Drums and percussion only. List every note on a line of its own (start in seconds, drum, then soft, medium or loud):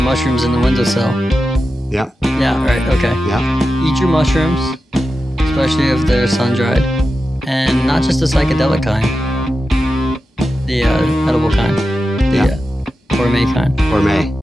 0.09 snare soft
0.18 open hi-hat medium
0.63 kick medium
0.86 snare loud
0.86 open hi-hat soft
1.32 kick loud
1.55 kick medium
1.55 open hi-hat medium
2.23 snare loud
2.23 open hi-hat medium
2.68 kick medium
2.92 kick loud
2.92 open hi-hat medium
3.60 snare loud
3.60 open hi-hat medium
4.28 kick loud
4.28 open hi-hat medium
4.95 snare loud
4.95 open hi-hat medium
5.40 kick loud
5.52 snare soft
5.63 open hi-hat medium
6.08 kick loud
6.31 snare loud
6.31 open hi-hat medium
6.76 kick loud
6.99 kick medium
6.99 open hi-hat medium
7.67 snare loud
7.67 open hi-hat medium
8.35 kick loud
8.35 open hi-hat medium
9.03 snare loud
9.03 open hi-hat medium
9.71 kick loud
9.71 open hi-hat medium
10.40 snare loud
10.40 open hi-hat medium
10.85 kick medium
11.09 open hi-hat medium
11.53 kick loud
11.77 snare loud
11.77 open hi-hat medium
12.21 kick loud
12.44 kick medium
12.44 open hi-hat medium
13.12 snare loud
13.12 open hi-hat medium
13.79 kick loud
13.79 open hi-hat medium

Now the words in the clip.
mushrooms in the windowsill. Yeah. Yeah. Right. Okay. Yeah. Eat your mushrooms, especially if they're sun dried, and not just the psychedelic kind, the uh, edible kind, the Yeah. uh, gourmet kind. Gourmet.